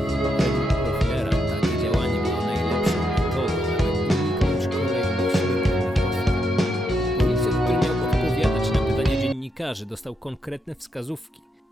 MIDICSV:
0, 0, Header, 1, 8, 480
1, 0, Start_track
1, 0, Tempo, 618557
1, 1746, Time_signature, 4, 2, 24, 8
1, 7236, End_track
2, 0, Start_track
2, 0, Title_t, "Horn section"
2, 0, Program_c, 0, 61
2, 0, Note_on_c, 0, 68, 80
2, 0, Note_on_c, 0, 73, 78
2, 0, Note_on_c, 0, 76, 89
2, 1235, Note_off_c, 0, 68, 0
2, 1235, Note_off_c, 0, 73, 0
2, 1236, Note_off_c, 0, 76, 0
2, 1501, Note_on_c, 0, 59, 78
2, 1501, Note_on_c, 0, 68, 77
2, 1501, Note_on_c, 0, 75, 85
2, 3152, Note_off_c, 0, 68, 0
2, 3153, Note_off_c, 0, 59, 0
2, 3153, Note_off_c, 0, 75, 0
2, 3424, Note_on_c, 0, 70, 81
2, 3424, Note_on_c, 0, 73, 87
2, 3425, Note_on_c, 0, 66, 76
2, 5314, Note_off_c, 0, 70, 0
2, 5314, Note_off_c, 0, 73, 0
2, 5315, Note_off_c, 0, 66, 0
2, 5585, Note_on_c, 0, 66, 77
2, 5585, Note_on_c, 0, 71, 85
2, 5587, Note_on_c, 0, 63, 76
2, 6291, Note_off_c, 0, 66, 0
2, 6291, Note_off_c, 0, 71, 0
2, 6292, Note_off_c, 0, 63, 0
2, 6547, Note_on_c, 0, 64, 76
2, 6548, Note_on_c, 0, 61, 72
2, 6548, Note_on_c, 0, 67, 82
2, 6782, Note_off_c, 0, 61, 0
2, 6782, Note_off_c, 0, 64, 0
2, 6782, Note_off_c, 0, 67, 0
2, 7236, End_track
3, 0, Start_track
3, 0, Title_t, "Lead electric guitar"
3, 0, Program_c, 1, 29
3, 0, Note_on_c, 1, 68, 102
3, 786, Note_on_c, 1, 70, 96
3, 816, Note_off_c, 1, 68, 0
3, 851, Note_off_c, 1, 70, 0
3, 1027, Note_on_c, 1, 68, 77
3, 1264, Note_off_c, 1, 68, 0
3, 1268, Note_on_c, 1, 66, 92
3, 1490, Note_off_c, 1, 66, 0
3, 1508, Note_on_c, 1, 68, 83
3, 1736, Note_off_c, 1, 68, 0
3, 1745, Note_on_c, 1, 68, 97
3, 2701, Note_on_c, 1, 70, 100
3, 2735, Note_off_c, 1, 68, 0
3, 2927, Note_off_c, 1, 70, 0
3, 2939, Note_on_c, 1, 68, 79
3, 3182, Note_off_c, 1, 68, 0
3, 3185, Note_on_c, 1, 66, 88
3, 3425, Note_on_c, 1, 70, 85
3, 3433, Note_off_c, 1, 66, 0
3, 3490, Note_off_c, 1, 70, 0
3, 3664, Note_on_c, 1, 70, 101
3, 4382, Note_off_c, 1, 70, 0
3, 4392, Note_on_c, 1, 70, 94
3, 4456, Note_off_c, 1, 70, 0
3, 4632, Note_on_c, 1, 70, 100
3, 5318, Note_off_c, 1, 70, 0
3, 5353, Note_on_c, 1, 66, 84
3, 6058, Note_off_c, 1, 66, 0
3, 6067, Note_on_c, 1, 66, 86
3, 6290, Note_off_c, 1, 66, 0
3, 6315, Note_on_c, 1, 67, 86
3, 7000, Note_off_c, 1, 67, 0
3, 7029, Note_on_c, 1, 73, 101
3, 7236, Note_off_c, 1, 73, 0
3, 7236, End_track
4, 0, Start_track
4, 0, Title_t, "FM electric piano"
4, 0, Program_c, 2, 5
4, 0, Control_c, 2, 64, 127
4, 0, Note_on_c, 2, 49, 62
4, 0, Note_on_c, 2, 56, 74
4, 0, Note_on_c, 2, 64, 62
4, 0, Note_on_c, 2, 73, 76
4, 0, Note_on_c, 2, 75, 65
4, 133, Note_off_c, 2, 56, 0
4, 135, Note_off_c, 2, 75, 0
4, 136, Note_off_c, 2, 64, 0
4, 138, Note_off_c, 2, 73, 0
4, 185, Note_on_c, 2, 56, 69
4, 188, Note_on_c, 2, 75, 63
4, 192, Note_on_c, 2, 64, 65
4, 195, Note_on_c, 2, 73, 75
4, 515, Note_off_c, 2, 49, 0
4, 906, Note_off_c, 2, 56, 0
4, 907, Note_off_c, 2, 75, 0
4, 909, Note_off_c, 2, 64, 0
4, 910, Note_off_c, 2, 73, 0
4, 1021, Note_on_c, 2, 56, 67
4, 1023, Note_on_c, 2, 75, 64
4, 1028, Note_on_c, 2, 64, 66
4, 1030, Note_on_c, 2, 73, 77
4, 1491, Note_off_c, 2, 56, 0
4, 1493, Note_off_c, 2, 64, 0
4, 1500, Note_on_c, 2, 56, 79
4, 1502, Note_on_c, 2, 52, 62
4, 1503, Note_on_c, 2, 64, 69
4, 1505, Note_off_c, 2, 75, 0
4, 1505, Note_on_c, 2, 66, 72
4, 1508, Note_off_c, 2, 73, 0
4, 1508, Note_on_c, 2, 71, 85
4, 1518, Control_c, 2, 64, 0
4, 1674, Control_c, 2, 64, 127
4, 2018, Note_off_c, 2, 56, 0
4, 2019, Note_off_c, 2, 64, 0
4, 2020, Note_off_c, 2, 66, 0
4, 2021, Note_off_c, 2, 71, 0
4, 2100, Note_on_c, 2, 56, 72
4, 2103, Note_on_c, 2, 64, 64
4, 2105, Note_on_c, 2, 66, 61
4, 2110, Note_on_c, 2, 71, 78
4, 2193, Note_off_c, 2, 52, 0
4, 2823, Note_off_c, 2, 56, 0
4, 2825, Note_off_c, 2, 64, 0
4, 2826, Note_off_c, 2, 66, 0
4, 2828, Note_off_c, 2, 71, 0
4, 2940, Note_on_c, 2, 56, 73
4, 2942, Note_on_c, 2, 64, 63
4, 2944, Note_on_c, 2, 66, 64
4, 2948, Note_on_c, 2, 71, 80
4, 3415, Note_off_c, 2, 66, 0
4, 3418, Note_on_c, 2, 58, 79
4, 3422, Note_on_c, 2, 61, 69
4, 3423, Note_off_c, 2, 56, 0
4, 3424, Note_off_c, 2, 64, 0
4, 3425, Note_on_c, 2, 66, 73
4, 3427, Note_off_c, 2, 71, 0
4, 3428, Note_on_c, 2, 73, 85
4, 3436, Control_c, 2, 64, 0
4, 3584, Control_c, 2, 64, 127
4, 3937, Note_off_c, 2, 58, 0
4, 3938, Note_off_c, 2, 61, 0
4, 3940, Note_off_c, 2, 66, 0
4, 3942, Note_off_c, 2, 73, 0
4, 4022, Note_on_c, 2, 58, 75
4, 4023, Note_on_c, 2, 61, 68
4, 4028, Note_on_c, 2, 66, 67
4, 4030, Note_on_c, 2, 73, 79
4, 4744, Note_off_c, 2, 58, 0
4, 4745, Note_off_c, 2, 61, 0
4, 4747, Note_off_c, 2, 66, 0
4, 4748, Note_off_c, 2, 73, 0
4, 4861, Note_on_c, 2, 58, 74
4, 4862, Note_on_c, 2, 61, 69
4, 4867, Note_on_c, 2, 66, 65
4, 4870, Note_on_c, 2, 73, 78
4, 5481, Note_off_c, 2, 58, 0
4, 5482, Note_off_c, 2, 61, 0
4, 5484, Note_off_c, 2, 66, 0
4, 5485, Note_off_c, 2, 73, 0
4, 5578, Note_on_c, 2, 59, 73
4, 5581, Note_on_c, 2, 63, 65
4, 5583, Note_on_c, 2, 47, 67
4, 5583, Note_on_c, 2, 66, 66
4, 5587, Note_on_c, 2, 75, 81
4, 5596, Control_c, 2, 64, 0
4, 5743, Control_c, 2, 64, 127
4, 5891, Note_off_c, 2, 59, 0
4, 5892, Note_off_c, 2, 63, 0
4, 5893, Note_off_c, 2, 66, 0
4, 5895, Note_off_c, 2, 75, 0
4, 5939, Note_on_c, 2, 59, 72
4, 5941, Note_on_c, 2, 63, 70
4, 5944, Note_on_c, 2, 78, 66
4, 5948, Note_on_c, 2, 75, 79
4, 6274, Note_off_c, 2, 47, 0
4, 6542, Note_off_c, 2, 59, 0
4, 6544, Note_off_c, 2, 63, 0
4, 6545, Note_off_c, 2, 78, 0
4, 6545, Note_on_c, 2, 57, 76
4, 6547, Note_off_c, 2, 75, 0
4, 6547, Note_on_c, 2, 64, 73
4, 6548, Note_on_c, 2, 45, 62
4, 6549, Note_on_c, 2, 67, 76
4, 6553, Note_on_c, 2, 73, 88
4, 6557, Control_c, 2, 64, 0
4, 6698, Control_c, 2, 64, 127
4, 6751, Note_off_c, 2, 57, 0
4, 6752, Note_off_c, 2, 64, 0
4, 6753, Note_off_c, 2, 67, 0
4, 6755, Note_off_c, 2, 73, 0
4, 6782, Note_on_c, 2, 57, 75
4, 6783, Note_on_c, 2, 64, 68
4, 6788, Note_on_c, 2, 67, 68
4, 6789, Note_on_c, 2, 73, 80
4, 6996, Note_off_c, 2, 45, 0
4, 7024, Note_off_c, 2, 57, 0
4, 7025, Note_off_c, 2, 64, 0
4, 7027, Note_off_c, 2, 67, 0
4, 7028, Note_off_c, 2, 73, 0
4, 7035, Control_c, 2, 64, 0
4, 7236, End_track
5, 0, Start_track
5, 0, Title_t, "Analog synth pad"
5, 0, Program_c, 3, 89
5, 0, Note_on_c, 3, 49, 78
5, 0, Note_on_c, 3, 61, 74
5, 0, Note_on_c, 3, 64, 88
5, 1492, Note_off_c, 3, 49, 0
5, 1492, Note_off_c, 3, 61, 0
5, 1492, Note_off_c, 3, 64, 0
5, 1500, Note_on_c, 3, 52, 77
5, 1500, Note_on_c, 3, 68, 83
5, 1502, Note_on_c, 3, 59, 67
5, 1503, Note_on_c, 3, 66, 73
5, 3404, Note_off_c, 3, 52, 0
5, 3404, Note_off_c, 3, 68, 0
5, 3405, Note_off_c, 3, 59, 0
5, 3421, Note_on_c, 3, 61, 73
5, 3424, Note_on_c, 3, 58, 77
5, 5554, Note_off_c, 3, 66, 0
5, 5562, Note_off_c, 3, 61, 0
5, 5564, Note_off_c, 3, 58, 0
5, 5589, Note_on_c, 3, 78, 84
5, 5590, Note_on_c, 3, 59, 81
5, 5592, Note_on_c, 3, 63, 73
5, 6538, Note_off_c, 3, 59, 0
5, 6538, Note_off_c, 3, 78, 0
5, 6539, Note_off_c, 3, 63, 0
5, 6550, Note_on_c, 3, 61, 68
5, 6551, Note_on_c, 3, 57, 72
5, 6553, Note_on_c, 3, 67, 87
5, 7023, Note_off_c, 3, 61, 0
5, 7024, Note_off_c, 3, 57, 0
5, 7025, Note_off_c, 3, 67, 0
5, 7236, End_track
6, 0, Start_track
6, 0, Title_t, "Marimba"
6, 0, Program_c, 4, 12
6, 7026, Note_on_c, 4, 61, 91
6, 7236, Note_off_c, 4, 61, 0
6, 7236, End_track
7, 0, Start_track
7, 0, Title_t, "Fretless electric bass"
7, 0, Program_c, 5, 35
7, 66, Note_on_c, 5, 37, 93
7, 239, Note_off_c, 5, 37, 0
7, 305, Note_on_c, 5, 37, 96
7, 478, Note_off_c, 5, 37, 0
7, 544, Note_on_c, 5, 37, 94
7, 717, Note_off_c, 5, 37, 0
7, 784, Note_on_c, 5, 37, 99
7, 957, Note_off_c, 5, 37, 0
7, 1023, Note_on_c, 5, 39, 86
7, 1197, Note_off_c, 5, 39, 0
7, 1262, Note_on_c, 5, 39, 81
7, 1436, Note_off_c, 5, 39, 0
7, 1504, Note_on_c, 5, 40, 91
7, 1850, Note_off_c, 5, 40, 0
7, 1979, Note_on_c, 5, 40, 86
7, 2154, Note_off_c, 5, 40, 0
7, 2222, Note_on_c, 5, 40, 98
7, 2397, Note_off_c, 5, 40, 0
7, 2464, Note_on_c, 5, 40, 97
7, 2637, Note_off_c, 5, 40, 0
7, 2700, Note_on_c, 5, 40, 99
7, 2875, Note_off_c, 5, 40, 0
7, 2941, Note_on_c, 5, 40, 89
7, 3116, Note_off_c, 5, 40, 0
7, 3183, Note_on_c, 5, 42, 84
7, 3357, Note_off_c, 5, 42, 0
7, 3424, Note_on_c, 5, 42, 94
7, 3770, Note_off_c, 5, 42, 0
7, 3904, Note_on_c, 5, 42, 92
7, 4078, Note_off_c, 5, 42, 0
7, 4147, Note_on_c, 5, 42, 93
7, 4319, Note_off_c, 5, 42, 0
7, 4385, Note_on_c, 5, 42, 100
7, 4558, Note_off_c, 5, 42, 0
7, 4626, Note_on_c, 5, 42, 97
7, 4799, Note_off_c, 5, 42, 0
7, 4864, Note_on_c, 5, 42, 91
7, 5103, Note_off_c, 5, 42, 0
7, 5103, Note_on_c, 5, 44, 89
7, 5277, Note_off_c, 5, 44, 0
7, 5346, Note_on_c, 5, 34, 87
7, 5519, Note_off_c, 5, 34, 0
7, 5588, Note_on_c, 5, 35, 98
7, 5760, Note_off_c, 5, 35, 0
7, 5823, Note_on_c, 5, 35, 90
7, 5997, Note_off_c, 5, 35, 0
7, 6062, Note_on_c, 5, 35, 103
7, 6237, Note_off_c, 5, 35, 0
7, 6305, Note_on_c, 5, 35, 95
7, 6478, Note_off_c, 5, 35, 0
7, 6546, Note_on_c, 5, 33, 100
7, 6719, Note_off_c, 5, 33, 0
7, 6784, Note_on_c, 5, 37, 86
7, 6958, Note_off_c, 5, 37, 0
7, 7236, End_track
8, 0, Start_track
8, 0, Title_t, "Drums"
8, 68, Note_on_c, 9, 42, 70
8, 145, Note_off_c, 9, 42, 0
8, 187, Note_on_c, 9, 42, 44
8, 265, Note_off_c, 9, 42, 0
8, 303, Note_on_c, 9, 38, 104
8, 308, Note_on_c, 9, 54, 87
8, 381, Note_off_c, 9, 38, 0
8, 385, Note_off_c, 9, 54, 0
8, 425, Note_on_c, 9, 42, 39
8, 503, Note_off_c, 9, 42, 0
8, 545, Note_on_c, 9, 36, 86
8, 545, Note_on_c, 9, 42, 64
8, 622, Note_off_c, 9, 42, 0
8, 623, Note_off_c, 9, 36, 0
8, 664, Note_on_c, 9, 42, 43
8, 741, Note_off_c, 9, 42, 0
8, 784, Note_on_c, 9, 42, 87
8, 786, Note_on_c, 9, 36, 97
8, 861, Note_off_c, 9, 42, 0
8, 864, Note_off_c, 9, 36, 0
8, 910, Note_on_c, 9, 42, 50
8, 987, Note_off_c, 9, 42, 0
8, 1025, Note_on_c, 9, 36, 91
8, 1025, Note_on_c, 9, 42, 67
8, 1102, Note_off_c, 9, 36, 0
8, 1102, Note_off_c, 9, 42, 0
8, 1144, Note_on_c, 9, 42, 48
8, 1221, Note_off_c, 9, 42, 0
8, 1265, Note_on_c, 9, 38, 107
8, 1265, Note_on_c, 9, 54, 80
8, 1343, Note_off_c, 9, 38, 0
8, 1343, Note_off_c, 9, 54, 0
8, 1384, Note_on_c, 9, 42, 47
8, 1462, Note_off_c, 9, 42, 0
8, 1504, Note_on_c, 9, 46, 78
8, 1505, Note_on_c, 9, 36, 102
8, 1581, Note_off_c, 9, 46, 0
8, 1582, Note_off_c, 9, 36, 0
8, 1627, Note_on_c, 9, 42, 46
8, 1705, Note_off_c, 9, 42, 0
8, 1747, Note_on_c, 9, 42, 74
8, 1824, Note_off_c, 9, 42, 0
8, 1866, Note_on_c, 9, 42, 49
8, 1944, Note_off_c, 9, 42, 0
8, 1985, Note_on_c, 9, 42, 73
8, 2062, Note_off_c, 9, 42, 0
8, 2105, Note_on_c, 9, 42, 44
8, 2182, Note_off_c, 9, 42, 0
8, 2223, Note_on_c, 9, 38, 107
8, 2224, Note_on_c, 9, 54, 85
8, 2301, Note_off_c, 9, 38, 0
8, 2302, Note_off_c, 9, 54, 0
8, 2346, Note_on_c, 9, 42, 41
8, 2423, Note_off_c, 9, 42, 0
8, 2463, Note_on_c, 9, 42, 61
8, 2465, Note_on_c, 9, 36, 84
8, 2541, Note_off_c, 9, 42, 0
8, 2542, Note_off_c, 9, 36, 0
8, 2583, Note_on_c, 9, 42, 45
8, 2661, Note_off_c, 9, 42, 0
8, 2702, Note_on_c, 9, 42, 92
8, 2779, Note_off_c, 9, 42, 0
8, 2824, Note_on_c, 9, 42, 51
8, 2902, Note_off_c, 9, 42, 0
8, 2943, Note_on_c, 9, 42, 67
8, 2944, Note_on_c, 9, 36, 87
8, 3021, Note_off_c, 9, 36, 0
8, 3021, Note_off_c, 9, 42, 0
8, 3062, Note_on_c, 9, 42, 48
8, 3140, Note_off_c, 9, 42, 0
8, 3182, Note_on_c, 9, 38, 110
8, 3186, Note_on_c, 9, 54, 81
8, 3259, Note_off_c, 9, 38, 0
8, 3263, Note_off_c, 9, 54, 0
8, 3303, Note_on_c, 9, 42, 45
8, 3380, Note_off_c, 9, 42, 0
8, 3425, Note_on_c, 9, 36, 105
8, 3425, Note_on_c, 9, 46, 75
8, 3503, Note_off_c, 9, 36, 0
8, 3503, Note_off_c, 9, 46, 0
8, 3547, Note_on_c, 9, 42, 46
8, 3625, Note_off_c, 9, 42, 0
8, 3664, Note_on_c, 9, 42, 75
8, 3742, Note_off_c, 9, 42, 0
8, 3784, Note_on_c, 9, 42, 51
8, 3862, Note_off_c, 9, 42, 0
8, 3905, Note_on_c, 9, 42, 72
8, 3982, Note_off_c, 9, 42, 0
8, 4026, Note_on_c, 9, 42, 43
8, 4103, Note_off_c, 9, 42, 0
8, 4145, Note_on_c, 9, 38, 109
8, 4146, Note_on_c, 9, 54, 87
8, 4223, Note_off_c, 9, 38, 0
8, 4224, Note_off_c, 9, 54, 0
8, 4266, Note_on_c, 9, 42, 39
8, 4344, Note_off_c, 9, 42, 0
8, 4387, Note_on_c, 9, 36, 87
8, 4387, Note_on_c, 9, 42, 65
8, 4464, Note_off_c, 9, 42, 0
8, 4465, Note_off_c, 9, 36, 0
8, 4505, Note_on_c, 9, 42, 45
8, 4583, Note_off_c, 9, 42, 0
8, 4626, Note_on_c, 9, 42, 90
8, 4627, Note_on_c, 9, 36, 99
8, 4703, Note_off_c, 9, 42, 0
8, 4704, Note_off_c, 9, 36, 0
8, 4749, Note_on_c, 9, 42, 55
8, 4827, Note_off_c, 9, 42, 0
8, 4867, Note_on_c, 9, 36, 92
8, 4867, Note_on_c, 9, 42, 68
8, 4944, Note_off_c, 9, 36, 0
8, 4945, Note_off_c, 9, 42, 0
8, 4988, Note_on_c, 9, 42, 48
8, 5065, Note_off_c, 9, 42, 0
8, 5109, Note_on_c, 9, 38, 113
8, 5109, Note_on_c, 9, 54, 81
8, 5186, Note_off_c, 9, 54, 0
8, 5187, Note_off_c, 9, 38, 0
8, 5230, Note_on_c, 9, 42, 48
8, 5308, Note_off_c, 9, 42, 0
8, 5350, Note_on_c, 9, 46, 79
8, 5427, Note_off_c, 9, 46, 0
8, 5472, Note_on_c, 9, 42, 46
8, 5549, Note_off_c, 9, 42, 0
8, 5588, Note_on_c, 9, 36, 108
8, 5590, Note_on_c, 9, 42, 73
8, 5665, Note_off_c, 9, 36, 0
8, 5667, Note_off_c, 9, 42, 0
8, 5709, Note_on_c, 9, 42, 49
8, 5787, Note_off_c, 9, 42, 0
8, 5830, Note_on_c, 9, 42, 70
8, 5907, Note_off_c, 9, 42, 0
8, 5947, Note_on_c, 9, 42, 47
8, 6025, Note_off_c, 9, 42, 0
8, 6066, Note_on_c, 9, 38, 112
8, 6066, Note_on_c, 9, 54, 85
8, 6144, Note_off_c, 9, 38, 0
8, 6144, Note_off_c, 9, 54, 0
8, 6187, Note_on_c, 9, 42, 42
8, 6265, Note_off_c, 9, 42, 0
8, 6306, Note_on_c, 9, 42, 64
8, 6307, Note_on_c, 9, 36, 88
8, 6384, Note_off_c, 9, 36, 0
8, 6384, Note_off_c, 9, 42, 0
8, 6428, Note_on_c, 9, 42, 45
8, 6506, Note_off_c, 9, 42, 0
8, 6544, Note_on_c, 9, 42, 88
8, 6547, Note_on_c, 9, 36, 100
8, 6622, Note_off_c, 9, 42, 0
8, 6625, Note_off_c, 9, 36, 0
8, 6667, Note_on_c, 9, 42, 52
8, 6745, Note_off_c, 9, 42, 0
8, 6784, Note_on_c, 9, 42, 65
8, 6785, Note_on_c, 9, 36, 91
8, 6862, Note_off_c, 9, 42, 0
8, 6863, Note_off_c, 9, 36, 0
8, 6903, Note_on_c, 9, 42, 48
8, 6980, Note_off_c, 9, 42, 0
8, 7026, Note_on_c, 9, 36, 105
8, 7026, Note_on_c, 9, 49, 86
8, 7103, Note_off_c, 9, 49, 0
8, 7104, Note_off_c, 9, 36, 0
8, 7236, End_track
0, 0, End_of_file